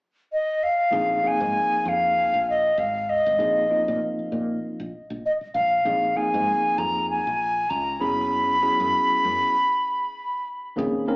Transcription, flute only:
0.32 0.65 D#5 medium
0.63 1.28 F5 medium
1.27 1.90 G#5 medium
1.88 2.48 F5 medium
2.50 2.80 D#5 medium
2.79 3.11 F5 medium
3.09 4.01 D#5 medium
5.25 5.32 D#5 medium
5.54 6.18 F5 medium
6.16 6.79 G#5 medium
6.78 7.09 A#5 medium
7.10 7.71 G#5 medium
7.69 8.02 A#5 medium
8.01 10.47 B5 medium

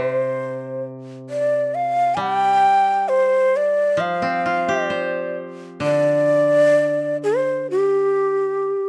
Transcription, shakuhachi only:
0.00 0.07 B4 medium
0.07 0.84 C5 medium
1.30 1.76 D5 medium
1.75 2.16 F5 medium
2.15 2.22 G#5 medium
2.21 3.10 G5 loud
3.09 3.58 C5 medium
3.56 4.02 D5 medium
4.00 4.90 F5 medium
4.90 5.37 D5 medium
5.83 7.17 D5 loud
7.24 7.67 C5 medium
7.71 8.89 G4 medium

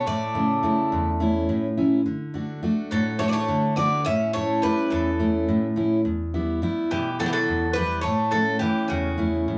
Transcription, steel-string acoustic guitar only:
0.06 0.62 A2 medium
0.34 0.62 C#3 soft
0.34 0.62 A3 soft
0.34 0.63 E4 medium
0.63 1.09 C#3 soft
0.63 1.09 A3 medium
0.63 1.09 E4 medium
0.92 1.47 E2 medium
1.20 1.66 A3 soft
1.20 1.66 C#4 soft
1.20 1.66 E4 medium
1.49 2.04 A2 medium
1.77 2.00 A3 soft
1.77 2.00 C#4 soft
1.77 2.00 E4 medium
2.06 2.61 D3 medium
2.34 2.61 A3 soft
2.34 2.62 D4 soft
2.34 2.63 F#4 soft
2.63 3.08 A3 soft
2.63 3.09 D4 soft
2.63 3.09 F#4 medium
2.92 3.47 A2 medium
3.19 3.65 A3 medium
3.19 3.65 D4 soft
3.19 3.66 F#4 medium
3.48 4.04 D3 medium
3.77 4.00 A3 soft
3.77 4.00 D4 soft
3.77 4.00 F#4 medium
4.06 4.62 A2 medium
4.36 4.62 A3 soft
4.36 4.62 C#4 soft
4.36 4.63 E4 medium
4.64 5.09 A3 medium
4.64 5.09 C#4 soft
4.64 5.10 E4 medium
4.92 5.47 E2 medium
5.19 5.65 A3 medium
5.19 5.66 C#4 soft
5.19 5.66 E4 medium
5.48 6.04 A2 medium
5.76 5.99 A3 soft
5.76 6.00 C#4 soft
5.76 6.00 E4 medium
6.05 6.61 E2 medium
6.34 6.61 G3 soft
6.34 6.61 B3 soft
6.34 6.62 E4 medium
6.62 7.08 G3 medium
6.62 7.08 B3 soft
6.62 7.09 E4 medium
6.92 7.47 B2 medium
7.19 7.65 E3 medium
7.19 7.66 B3 soft
7.19 7.66 E4 medium
7.48 8.04 E2 medium
7.77 8.00 G3 medium
7.77 8.00 B3 soft
7.77 8.00 E4 soft
8.06 8.61 A2 medium
8.33 8.60 A3 soft
8.33 8.60 C#4 soft
8.33 8.61 E4 soft
8.61 9.08 A3 medium
8.61 9.08 C#4 soft
8.61 9.08 E4 medium
8.90 9.46 E2 medium
9.18 9.57 A3 medium
9.18 9.57 C#4 soft
9.18 9.57 E4 medium
9.48 9.57 A2 medium

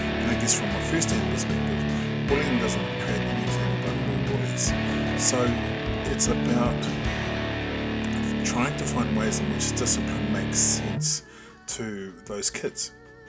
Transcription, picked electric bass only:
0.00 0.38 D1 medium
0.70 0.94 D1 medium
1.10 1.33 D1 medium
1.49 1.97 D2 medium
2.29 2.76 B1 medium
3.07 3.31 B1 medium
3.47 3.71 B1 medium
3.86 4.34 C#2 medium
4.67 5.14 D1 medium
5.46 5.70 D1 medium
5.86 6.10 D1 medium
6.26 6.74 D2 medium
7.05 10.89 D1 medium

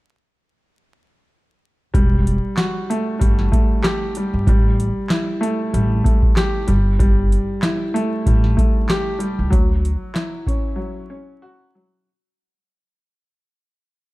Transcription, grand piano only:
1.94 3.18 G3 medium
2.57 4.15 F#4 medium
2.90 3.50 A3 medium
3.19 4.15 G3 medium
3.52 4.47 A3 medium
3.83 4.47 G4 medium
4.17 4.47 G3 medium
4.49 5.72 G3 medium
5.10 6.68 E4 medium
5.41 6.03 A3 medium
5.74 6.66 G3 medium
6.04 6.68 A3 medium
6.36 6.68 G4 loud
6.67 6.98 G3 medium
6.99 8.25 G3 medium
7.63 9.21 E4 medium
7.94 8.55 A3 medium
8.27 9.17 G3 medium
8.57 9.52 A3 medium
8.90 9.52 G4 loud
9.19 9.51 G3 medium
9.50 10.74 F#3 medium
10.14 11.72 E4 medium
10.47 11.08 C#4 medium
10.76 11.73 F#3 medium
11.10 12.05 C#4 medium
11.42 12.05 F#4 loud
11.75 12.06 F#3 medium

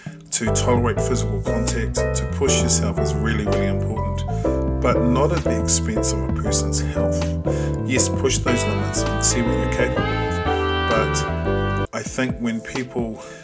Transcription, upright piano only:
0.46 1.25 G2 medium
0.46 0.84 G4 medium
0.46 0.84 A4 medium
0.46 0.84 B4 medium
0.46 0.84 E5 medium
0.96 1.34 G4 medium
0.96 1.34 A4 medium
0.96 1.34 B4 medium
0.96 1.34 E5 medium
1.46 2.25 B2 medium
1.46 1.83 A4 medium
1.46 1.84 B4 medium
1.46 1.84 C5 medium
1.46 1.84 D#5 medium
1.96 2.34 A4 medium
1.96 2.34 B4 medium
1.96 2.34 C5 medium
1.96 2.35 D#5 medium
2.46 3.25 E3 medium
2.46 2.84 F#4 medium
2.46 2.84 G4 medium
2.46 2.84 A4 medium
2.46 2.84 D5 medium
2.97 3.34 F#4 medium
2.97 3.34 G4 medium
2.97 3.34 A4 medium
2.97 3.34 E5 medium
3.46 4.25 G2 medium
3.46 3.83 F4 medium
3.46 3.83 G4 medium
3.46 3.84 B4 medium
3.46 3.84 D5 medium
3.97 4.28 D5 medium
3.97 4.27 B5 medium
4.28 4.43 A4 soft
4.28 4.76 F5 medium
4.44 5.24 C3 medium
4.44 4.82 E4 medium
4.44 4.83 A4 medium
4.44 4.83 C5 medium
4.44 4.83 D5 medium
4.94 5.33 E4 medium
4.94 5.33 A4 medium
4.94 5.33 C5 medium
4.94 5.33 D5 medium
5.45 5.83 E4 medium
5.45 5.83 A4 medium
5.45 5.83 C5 medium
5.45 5.83 E5 medium
5.96 6.33 E4 medium
5.96 6.33 A4 medium
5.96 6.34 C5 medium
5.96 6.34 E5 medium
6.45 7.24 D3 medium
6.45 6.83 D4 medium
6.45 6.83 G4 medium
6.45 6.83 B4 medium
6.45 6.83 D5 medium
6.95 7.33 D4 medium
6.95 7.33 G4 medium
6.95 7.33 B4 medium
6.95 7.33 D5 medium
7.46 8.25 D3 medium
7.46 7.83 E4 medium
7.46 7.83 F#4 medium
7.46 7.84 B4 medium
7.46 7.84 C5 medium
7.96 8.33 E4 medium
7.96 8.33 F#4 medium
7.96 8.33 B4 medium
7.96 8.34 C5 medium
8.46 9.24 G2 medium
8.46 8.83 E4 medium
8.46 8.83 G4 medium
8.46 8.83 A4 medium
8.46 8.84 B4 medium
8.96 9.33 E4 medium
8.96 9.33 G4 medium
8.96 9.33 A4 medium
8.96 9.33 D5 medium
9.45 10.24 B2 medium
9.45 9.66 C4 medium
9.45 9.66 D#4 medium
9.45 9.66 A4 medium
9.45 9.66 B4 medium
9.78 9.89 C4 medium
9.78 9.89 D#4 medium
9.78 9.89 A4 medium
9.78 9.90 C5 medium
9.95 10.32 C4 medium
9.95 10.33 D#4 medium
9.95 10.33 A4 medium
9.95 10.33 C5 medium
10.45 11.24 E3 medium
10.45 10.82 D4 medium
10.45 10.83 G4 medium
10.45 10.83 A4 loud
10.45 10.83 F#5 medium
10.95 11.32 D4 medium
10.95 11.33 F#4 medium
10.95 11.33 G4 medium
10.95 11.33 A4 medium
11.45 11.86 G2 medium
11.45 11.65 D4 medium
11.45 11.66 F4 medium
11.45 11.66 G4 medium
11.45 11.66 B4 medium
11.78 11.86 D4 medium
11.78 11.86 F4 medium
11.78 11.86 G4 medium
11.78 11.86 B4 medium

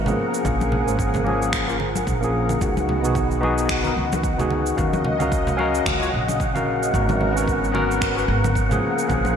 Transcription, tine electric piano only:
0.05 0.43 F3 medium
0.05 0.41 A#3 medium
0.05 0.42 C#4 medium
0.05 0.43 G#4 medium
0.44 0.85 F3 medium
0.44 0.83 A#3 medium
0.44 0.84 C#4 medium
0.44 0.85 G#4 medium
0.86 1.24 F3 medium
0.86 1.22 A#3 medium
0.86 1.23 C#4 medium
0.86 1.24 G#4 medium
1.24 1.65 F3 medium
1.24 1.64 A#3 medium
1.24 1.65 C#4 medium
1.24 1.66 G#4 loud
1.67 1.75 A#3 medium
1.67 1.76 C#4 medium
1.67 1.76 F4 medium
1.67 1.77 A#4 medium
2.21 2.59 F3 medium
2.21 2.58 A#3 medium
2.21 2.58 C#4 medium
2.21 2.59 G#4 medium
2.60 3.00 B3 medium
2.60 3.00 D#4 medium
2.60 3.01 F#4 medium
2.60 3.01 G#4 medium
3.02 3.39 B3 medium
3.02 3.40 D#4 medium
3.02 3.40 F#4 medium
3.02 3.41 G#4 medium
3.41 3.80 B3 medium
3.41 3.81 D#4 medium
3.41 3.81 F#4 medium
3.41 3.82 G#4 loud
3.83 3.91 B3 medium
3.83 3.92 D#4 medium
3.83 3.92 F#4 medium
3.83 3.93 A#4 medium
4.37 4.74 B3 medium
4.37 4.74 D#4 medium
4.37 4.75 F#4 medium
4.37 4.76 G#4 medium
4.76 5.16 C#4 medium
4.76 5.17 F#4 medium
4.76 5.17 A#4 medium
4.76 5.16 F5 medium
5.19 5.55 C#4 medium
5.19 5.56 F#4 medium
5.19 5.57 A#4 medium
5.19 5.56 F5 medium
5.57 5.97 C#4 medium
5.57 5.98 F#4 medium
5.57 5.98 A#4 loud
5.57 5.97 F5 medium
5.99 6.07 C#4 medium
5.99 6.08 F4 medium
5.99 6.08 F#4 medium
5.99 6.09 C#5 medium
6.53 6.90 C#4 medium
6.53 6.91 F#4 medium
6.53 6.92 A#4 medium
6.53 6.91 F5 medium
6.92 7.32 B3 medium
6.92 7.32 C#4 medium
6.92 7.33 F#4 medium
6.92 7.33 A#4 medium
7.34 7.71 B3 medium
7.34 7.72 C#4 medium
7.34 7.72 F#4 medium
7.34 7.73 A#4 medium
7.72 8.12 B3 medium
7.72 8.13 C#4 medium
7.72 8.14 F#4 medium
7.72 8.14 A#4 loud
8.15 8.23 B3 medium
8.15 8.24 C#4 medium
8.15 8.24 F#4 medium
8.15 8.25 B4 loud
8.69 9.07 F3 medium
8.69 9.06 A#3 medium
8.69 9.07 C#4 medium
8.69 9.08 G#4 medium
9.07 9.36 F3 medium
9.07 9.36 A#3 medium
9.07 9.36 C#4 medium
9.07 9.36 G#4 medium

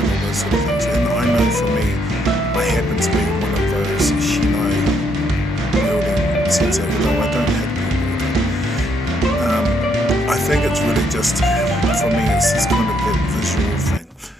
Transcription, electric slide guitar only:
0.54 0.67 A#4 medium
0.68 1.23 D5 loud
1.26 1.39 D5 medium
1.40 1.53 A#4 medium
1.54 1.77 B4 medium
2.27 2.54 E5 medium
2.56 2.72 B4 medium
2.72 2.99 A4 medium
3.00 3.29 G4 medium
3.29 3.56 A4 medium
3.58 4.00 G4 medium
4.02 5.27 D4 loud
5.76 6.31 D5 medium
6.35 6.62 D5 medium
6.65 7.05 G4 medium
7.07 7.20 D4 medium
7.22 7.44 D4 loud
9.25 9.80 D5 medium
9.84 10.10 D5 medium
10.11 10.52 G4 loud
10.55 10.68 D4 medium
10.70 10.92 D4 medium
11.42 11.55 F5 loud
11.57 11.70 D5 medium
11.71 11.84 G5 medium
11.87 11.99 F5 loud
12.01 12.14 D5 medium
12.14 12.27 G5 medium
12.29 12.42 F5 loud
12.43 12.57 D5 medium
12.58 12.71 G5 medium
12.72 13.14 B5 loud

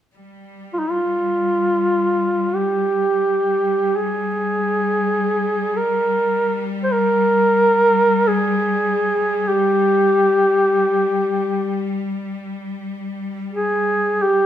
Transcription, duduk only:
0.74 0.80 F4 medium
0.79 0.92 D#4 medium
0.91 2.56 F4 medium
2.55 3.98 G4 medium
3.96 5.78 G#4 medium
5.77 6.62 A#4 medium
6.84 6.93 C5 medium
6.92 8.29 A#4 medium
8.28 9.50 G#4 medium
9.48 12.13 G4 medium
13.53 14.24 G#4 medium
14.23 14.46 G4 medium

